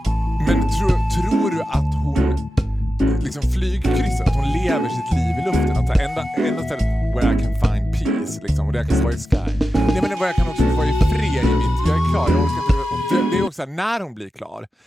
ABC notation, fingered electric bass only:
X:1
M:4/4
L:1/16
Q:1/4=71
K:Bdor
V:1 name="Fingered electric bass" clef=bass
A,,,2 G,,,2 A,,,2 z2 D,,2 C,, z G,,,2 A,,, z | B,,,2 A,,,2 A,,,2 z2 E,, z D,, B,,, z4 | A,,,2 G,,,2 A,,,2 z2 D,,2 C,, z G,,,2 A,,, z | z2 B,,,2 D,,2 B,,,2 E,,2 E,, z4 z |]